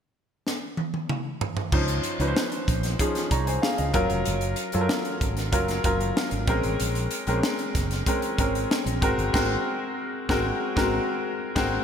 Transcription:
0.47 snare medium
0.77 high tom medium
0.94 high tom medium
1.09 mid tom medium
1.41 floor tom medium
1.57 floor tom medium
1.72 1.99 C#2 medium
1.72 2.12 F3 medium
1.72 2.12 C#4 medium
1.72 2.12 D#4 medium
1.72 2.12 C5 medium
1.72 kick loud
1.72 crash medium
1.88 closed hi-hat soft
2.04 closed hi-hat medium
2.20 2.33 C#2 medium
2.20 2.85 F3 medium
2.20 2.86 C#4 medium
2.20 2.86 D#4 medium
2.20 2.27 B4 medium
2.20 closed hi-hat soft
2.28 2.89 C5 medium
2.36 snare loud
2.52 closed hi-hat soft
2.68 2.94 A#1 medium
2.68 kick medium
2.68 closed hi-hat medium
2.83 snare soft
2.83 closed hi-hat medium
2.99 3.26 F3 medium
2.99 3.26 C#4 medium
2.99 3.26 D#4 medium
2.99 3.26 G#4 medium
2.99 kick medium
2.99 closed hi-hat medium
3.15 snare soft
3.15 closed hi-hat medium
3.31 3.57 C2 medium
3.31 3.47 C#5 medium
3.31 3.46 A#5 medium
3.31 kick medium
3.31 closed hi-hat medium
3.47 3.62 C5 medium
3.47 3.62 G#5 medium
3.47 closed hi-hat soft
3.62 3.78 G#4 medium
3.62 3.77 F5 medium
3.62 snare loud
3.78 3.92 C#2 medium
3.78 4.08 D#5 medium
3.78 closed hi-hat medium
3.93 4.07 F#1 medium
3.93 4.59 F#3 medium
3.93 4.59 C#4 medium
3.93 4.60 F4 medium
3.93 4.60 A#4 loud
3.93 kick medium
3.93 closed hi-hat medium
4.10 4.24 F1 medium
4.10 closed hi-hat soft
4.26 4.53 F#1 loud
4.26 closed hi-hat medium
4.41 closed hi-hat soft
4.56 closed hi-hat medium
4.72 4.87 F#2 loud
4.72 5.39 F#3 medium
4.72 5.39 C#4 medium
4.72 5.39 F4 medium
4.72 4.81 A4 medium
4.72 closed hi-hat soft
4.81 5.43 A#4 medium
4.89 snare loud
5.05 closed hi-hat soft
5.21 5.53 G#1 medium
5.21 kick medium
5.21 closed hi-hat medium
5.37 snare soft
5.37 closed hi-hat soft
5.52 5.79 F#1 medium
5.52 5.79 F#3 medium
5.52 5.79 C#4 medium
5.52 5.79 F4 medium
5.52 5.79 A#4 medium
5.52 kick medium
5.52 closed hi-hat medium
5.68 snare soft
5.68 closed hi-hat medium
5.84 6.11 F#1 medium
5.84 6.48 F#3 medium
5.84 6.47 C#4 medium
5.84 6.48 F4 medium
5.84 6.47 A#4 medium
5.84 kick medium
5.84 closed hi-hat medium
6.01 closed hi-hat soft
6.17 snare loud
6.31 6.45 G#1 medium
6.31 closed hi-hat medium
6.47 6.61 A#1 medium
6.47 7.13 G#3 medium
6.47 7.13 C4 medium
6.47 7.14 C#4 medium
6.47 7.14 A#4 loud
6.47 kick loud
6.47 closed hi-hat medium
6.63 6.77 A1 medium
6.63 closed hi-hat soft
6.80 7.07 A#1 medium
6.80 closed hi-hat medium
6.95 closed hi-hat medium
7.11 closed hi-hat medium
7.27 7.40 A#1 medium
7.27 7.93 G#3 medium
7.27 7.93 C4 medium
7.27 7.93 C#4 medium
7.27 7.93 A#4 medium
7.27 closed hi-hat soft
7.43 snare loud
7.59 closed hi-hat soft
7.75 8.01 F#1 loud
7.75 kick medium
7.75 snare soft
7.75 closed hi-hat medium
7.91 snare soft
7.91 closed hi-hat soft
8.06 8.33 G#3 medium
8.06 8.33 C4 medium
8.06 8.33 C#4 medium
8.06 8.34 A#4 medium
8.06 kick medium
8.06 closed hi-hat medium
8.22 closed hi-hat medium
8.38 8.65 G#1 medium
8.38 9.00 G#3 medium
8.38 9.00 C4 medium
8.38 9.02 C#4 medium
8.38 9.01 A#4 medium
8.38 kick medium
8.38 closed hi-hat medium
8.55 closed hi-hat soft
8.71 snare loud
8.86 8.99 A#1 medium
8.86 closed hi-hat medium
9.01 9.15 G#1 medium
9.01 9.32 G#3 medium
9.01 9.32 C4 medium
9.01 9.32 F#4 medium
9.01 9.33 A#4 loud
9.01 kick medium
9.01 closed hi-hat medium
9.18 9.31 G1 medium
9.18 closed hi-hat soft
9.33 9.55 G#1 loud
9.33 9.55 G#3 medium
9.33 9.55 C4 medium
9.33 9.55 F#4 medium
9.33 9.56 A#4 medium
9.33 kick loud
9.33 snare loud
9.33 crash medium
10.29 10.51 G#1 loud
10.29 10.50 G#3 medium
10.29 10.51 C4 medium
10.29 10.51 F#4 medium
10.29 10.51 A#4 medium
10.29 kick loud
10.29 snare loud
10.76 10.98 G#1 loud
10.76 10.98 G#3 medium
10.76 10.98 C4 medium
10.76 10.98 F#4 medium
10.76 10.98 A#4 loud
10.76 kick loud
10.76 snare medium
11.55 11.77 G#1 medium
11.55 11.77 G#3 loud
11.55 11.77 C4 medium
11.55 11.78 F#4 loud
11.55 11.78 A#4 medium
11.55 kick loud
11.55 snare loud
11.55 crash medium

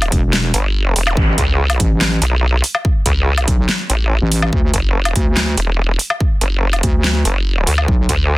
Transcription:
0.00 0.10 G1 loud
0.00 closed hi-hat soft
0.00 low woodblock medium
0.12 0.52 E1 loud
0.12 kick loud
0.12 closed hi-hat medium
0.33 snare loud
0.54 0.94 G1 loud
0.54 closed hi-hat medium
0.96 1.15 E1 loud
0.96 open hi-hat medium
1.07 zap medium
1.07 low woodblock medium
1.17 1.36 A1 loud
1.17 kick loud
1.38 1.78 C#2 loud
1.38 kick medium
1.38 closed hi-hat medium
1.70 closed hi-hat soft
1.70 low woodblock medium
1.80 2.20 A1 loud
1.80 kick loud
1.80 closed hi-hat medium
2.01 snare loud
2.22 2.62 B1 loud
2.22 closed hi-hat medium
2.64 open hi-hat medium
2.75 low woodblock medium
2.85 kick loud
3.06 3.46 C#2 loud
3.06 kick medium
3.06 closed hi-hat medium
3.38 closed hi-hat soft
3.38 low woodblock medium
3.48 3.67 B1 loud
3.48 kick loud
3.48 closed hi-hat medium
3.69 snare loud
3.90 4.20 A1 loud
3.90 closed hi-hat medium
4.22 4.51 A1 medium
4.32 open hi-hat medium
4.42 low woodblock medium
4.53 4.72 D2 loud
4.53 kick loud
4.74 5.14 F#1 medium
4.74 kick medium
4.74 closed hi-hat medium
5.05 closed hi-hat soft
5.05 low woodblock medium
5.16 5.56 D2 loud
5.16 kick loud
5.16 closed hi-hat medium
5.37 snare loud
5.57 5.98 E1 medium
5.57 closed hi-hat medium
5.99 open hi-hat medium
6.10 low woodblock medium
6.20 kick loud
6.41 6.82 F#1 medium
6.41 closed hi-hat medium
6.73 closed hi-hat soft
6.73 low woodblock medium
6.83 7.24 D2 loud
6.83 kick loud
6.83 closed hi-hat medium
7.04 snare loud
7.25 7.66 F#1 loud
7.25 closed hi-hat medium
7.67 7.87 D2 loud
7.67 open hi-hat medium
7.78 low woodblock medium
7.88 8.08 B1 loud
7.88 kick loud
8.09 8.38 D2 loud
8.09 kick medium
8.09 closed hi-hat medium

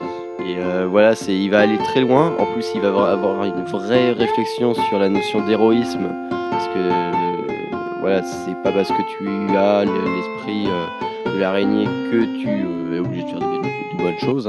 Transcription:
0.00 0.58 F2 medium
0.00 0.37 F4 medium
0.00 0.97 A4 soft
0.00 0.44 C5 loud
0.39 1.78 F4 medium
0.63 1.17 F2 medium
0.63 1.57 C5 soft
0.98 1.58 A4 soft
1.21 1.76 F2 medium
1.58 1.79 G4 loud
1.58 1.78 C5 medium
1.79 2.35 F2 medium
1.79 2.38 A4 loud
2.16 2.75 F4 medium
2.38 2.94 F2 medium
2.38 3.58 A4 loud
2.76 2.98 F4 medium
2.98 3.53 F2 medium
2.98 3.93 F4 medium
3.57 4.12 F2 medium
3.94 4.08 F4 medium
4.17 4.72 F2 medium
4.17 4.77 A4 loud
4.76 5.31 F2 medium
4.76 5.13 A4 loud
5.15 5.37 G#4 loud
5.35 5.90 F2 medium
5.35 6.30 F4 medium
5.71 6.51 C4 soft
5.95 6.49 F2 medium
6.31 7.13 F4 loud
6.52 7.08 F2 medium
6.52 6.89 A4 loud
6.90 7.12 A4 medium
7.13 7.67 F2 medium
7.13 7.48 A4 loud
7.49 7.72 G#4 medium
7.72 8.26 F2 medium
7.72 8.90 F4 medium
8.08 8.65 C4 soft
8.32 8.86 F2 medium
8.66 8.89 G#4 loud
8.89 9.44 F2 medium
8.89 9.47 A4 loud
9.26 9.86 F4 soft
9.48 10.03 F2 medium
9.48 10.42 A4 loud
9.84 11.24 A3 medium
9.84 10.06 B4 loud
10.05 10.61 F2 medium
10.05 10.65 C5 medium
10.42 11.01 C4 soft
10.65 11.21 F2 medium
10.65 11.02 B4 loud
11.01 11.26 A4 loud
11.25 11.81 C3 medium
11.25 11.84 A#4 loud
11.62 13.61 C4 soft
11.84 12.40 C3 medium
11.84 12.20 A#4 loud
12.21 12.35 A#4 medium
12.44 12.99 C3 medium
12.44 13.19 E4 medium
13.04 13.59 C3 medium
13.19 13.40 D4 medium
13.41 13.63 G4 medium
13.63 14.18 C3 medium
13.63 13.98 G#4 loud
13.99 14.21 G#4 medium
14.22 14.32 C3 medium
14.22 14.32 G#4 medium

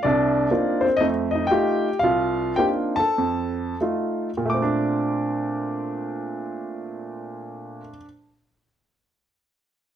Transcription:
0.03 0.46 C2 medium
0.03 0.46 C3 medium
0.03 0.50 D4 medium
0.03 0.86 D5 medium
0.51 0.85 A#3 medium
0.51 0.83 C4 soft
0.51 0.86 D4 soft
0.51 0.86 D#4 soft
0.51 0.86 F4 medium
0.81 0.99 C5 medium
0.85 1.00 C4 medium
0.97 1.08 D#4 medium
0.97 1.05 D#5 medium
1.01 1.44 F2 medium
1.01 1.44 A3 medium
1.31 1.50 D#5 medium
1.35 1.50 D#4 medium
1.47 1.97 G5 medium
1.51 1.87 A3 soft
1.51 1.88 D#4 soft
1.51 1.88 F4 medium
1.51 1.99 G4 medium
1.99 2.51 C2 medium
1.99 2.58 F5 medium
2.04 2.55 F4 medium
2.56 2.99 A#3 soft
2.56 2.99 C4 soft
2.56 2.99 D4 soft
2.56 2.99 D#4 soft
2.56 2.99 F4 soft
2.56 2.68 G4 medium
2.56 2.65 G5 medium
2.96 3.78 A4 medium
2.96 3.76 A5 medium
3.18 3.73 F2 medium
3.81 4.29 A3 soft
3.81 4.29 D#4 soft
3.81 4.29 F4 soft
4.37 7.80 A#2 medium
4.45 7.88 A3 medium
4.50 7.88 D6 medium
4.54 7.97 C4 medium
4.62 8.05 D4 medium

